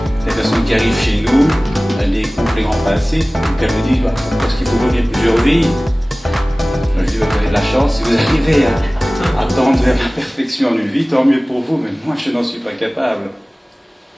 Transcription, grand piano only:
X:1
M:4/4
L:1/16
Q:"Swing 16ths" 1/4=124
K:Edor
V:1 name="Grand piano"
[A,,CEGA]3 [A,,CEGB]2 z [G,,B,FGB] [G,,B,FGA] z2 [G,,B,FGA]2 [G,,B,FGA]2 [E,B,FGB]2 | z3 [E,DEGB]2 z [E,DEGB] [E,DEGB]2 z2 [E,DEGA]2 [DEGB] [A,,CEGA]2- | [A,,CEGA]3 [A,,CEGB]2 z [G,,B,FGB] [G,,B,FGA] z2 [G,,B,FGA]2 [G,,B,FGA]2 [E,B,FGB]2 | z3 [E,DEGB]2 z [E,DEGB] [E,DEGB]2 z2 [E,DEGA]2 [DEGB] [A,,CEGA]2- |
[A,,CEGA]3 [A,,CEGB]2 z [G,,B,FGB] [G,,B,FGA] z2 [G,,B,FGA]2 [G,,FGA]2 [E,B,FGB]2 | [DEGB]2 z12 z2 |]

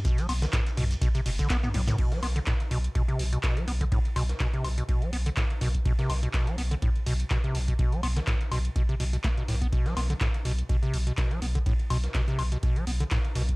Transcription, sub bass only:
X:1
M:4/4
L:1/8
Q:"Swing 16ths" 1/4=124
K:Bphr
V:1 name="Sub bass" clef=bass
z B,,, z B,,, z F,,, z B,,, | z B,,, z B,,, z B,,, z B,,, | z B,,, z B,,, z B,,, z B,,, | z B,,, z B,,, z B,,, z B,,, |
z B,,, z B,,, z B,,, z B,,, | z B,,, z B,,, z B,,, z B,,, | z B,,, z B,,, z B,,, z B,,, |]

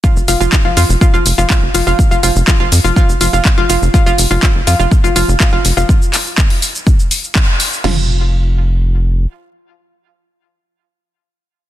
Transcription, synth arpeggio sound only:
X:1
M:4/4
L:1/16
Q:1/4=123
K:Cphr
V:1 name="Synth arpeggio sound"
F z F F z F F z F F z F F z F F | z F F z F F z F F z F F z F F z | F F z F F z F F z F F z F F z F | z16 |
F2 z12 z2 | z16 |]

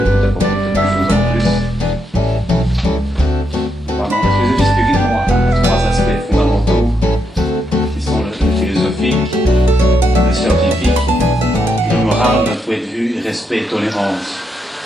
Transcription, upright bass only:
X:1
M:3/4
L:1/8
Q:"Swing" 1/4=172
K:G
V:1 name="Upright bass" clef=bass
G,,,2 G,,,2 F,,,2 | E,,,6 | A,,,2 B,,,2 ^C,,2 | D,,6 |
G,,,2 G,,,2 F,,,2 | E,,,6 | A,,,6 | D,,6 |
[K:D] D,,6 | B,,,6 | E,,2 C,,2 B,,,2 | A,,,6 |]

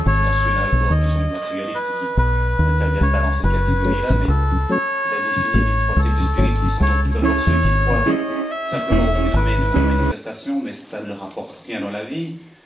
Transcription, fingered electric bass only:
X:1
M:4/4
L:1/16
Q:"Swing 16ths" 1/4=71
K:F#dor
V:1 name="Fingered electric bass" clef=bass
G,,,3 B,,, D,,2 z4 B,,,2 D,,2 C,,2 | F,,,3 A,,, C,,2 z4 A,,,2 C,,2 G,,,2 | C,,3 E,, G,,,2 z4 E,,,2 G,,,2 C,,2 |]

